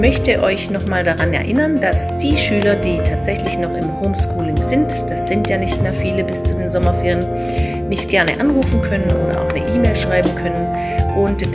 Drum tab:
HH |xxxxxx|xxxxxx|xxxxxx|xxxxxx|
SD |---r--|---r--|---r--|---r--|
BD |o----o|o-o--o|o----o|o-o--o|

HH |x-xx-x|
SD |---o--|
BD |o-o--o|